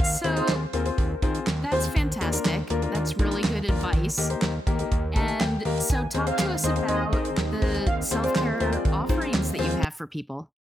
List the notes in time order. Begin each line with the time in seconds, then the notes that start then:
0.00 D#2, kick, closed hi-hat
0.24 D#2 C4 F4 G#4 C5, closed hi-hat
0.36 C4 F4 G#4 C5, closed hi-hat
0.49 D#2, snare, clap
0.73 D#2 C4 F4 G#4 A#4 C5, closed hi-hat
0.86 C4 F4 G#4 C5, closed hi-hat
0.98 D#2, kick, closed hi-hat
1.22 D#3 C4 F4 G#4 C5, kick, closed hi-hat
1.35 closed hi-hat
1.47 D#2, snare, clap
1.72 D#2 C4 F4 G#4 C5, open hi-hat
1.84 closed hi-hat
1.96 D#2, kick, closed hi-hat
2.21 D#2 A#3 D4 F4 A#4, closed hi-hat
2.33 A#3 D4 F4 A#4, closed hi-hat
2.45 D#2, snare, clap
2.70 D#2 A#3 D4 F4 A#4, closed hi-hat
2.82 A#3 D4 F4 A#4, closed hi-hat
2.95 D#2, closed hi-hat
3.19 D#3 A#3 D4 F4 A#4, kick, closed hi-hat
3.31 closed hi-hat
3.44 D#2, snare, clap
3.68 D#2 A#3 D4 F4 A#4, kick, open hi-hat
3.81 closed hi-hat
3.93 D#2, kick, closed hi-hat
4.18 D#2 A#3 D#4 G4 A#4, closed hi-hat
4.30 A#3 D#4 G4 C5, closed hi-hat
4.42 D#2, snare, clap
4.67 D#2 A#3 D#4 G4 A#4, kick, closed hi-hat
4.79 A#3 D#4 G4 A#4, closed hi-hat
4.92 D#2, kick, closed hi-hat
5.16 D#3 A#3 D#4 G4 A#4 A#5, kick, closed hi-hat
5.28 G#5, closed hi-hat
5.41 D#2 G5, snare, clap
5.65 D#2 A#3 D#4 G4 A#4 F5, open hi-hat
5.78 closed hi-hat
5.90 D#2 D#3 G#3 C4 G#5, kick, closed hi-hat
6.14 D#2 C4 D#4 G#4 C5, closed hi-hat
6.27 C4 D#4 G#4 C5 F5, closed hi-hat
6.39 D#2, snare, clap
6.64 D#2 C4 D#4 G#4 C5 D#5, closed hi-hat
6.76 C4 D#4 G#4 C5, closed hi-hat
6.88 D#2 D#5, closed hi-hat
7.13 D#3 C4 D#4 G#4 C5 D#5, kick, closed hi-hat
7.25 closed hi-hat
7.37 D#2, snare, clap
7.62 D#2 C4 D#4 G#4 C5, kick, open hi-hat
7.74 closed hi-hat
7.87 D#2 F3 F5, kick, closed hi-hat
8.11 D#2 C4 F4 G#4 C5, closed hi-hat
8.23 C4 F4 G#4 C5 D5, closed hi-hat
8.36 D#2, snare, clap
8.60 D#2 C4 F4 G#4 A#4 C5, closed hi-hat
8.73 C4 F4 G#4 D5, closed hi-hat
8.85 D#2, kick, closed hi-hat
9.09 D#3 C4 F4 G#4 C5, kick, closed hi-hat
9.22 closed hi-hat
9.34 D#2, snare, clap
9.58 D#2 C4 F4 G#4 C5, open hi-hat
9.71 closed hi-hat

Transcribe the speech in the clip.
So that's fantastic. That's really good advice. And so, talk to us about the self care offerings that you have for people.